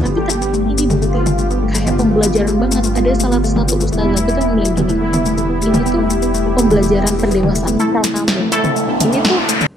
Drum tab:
HH |----------------|----------------|----------------|----------------|
SH |x-xxx-xxx-xxx-xx|x-xxx-xxx-xxx-xx|x-xxx-xxx-xxx-xx|x-xxx-xxx-xxx-xx|
SD |----------------|----------------|----------------|----------------|
T2 |-------o--o----o|-------------o--|-------o--o----o|-------o-----o--|

HH |--o---o---o---o-|
SH |x-xxx-xxx-xxx-xx|
SD |--o-o-------o---|
T2 |-------o--o----o|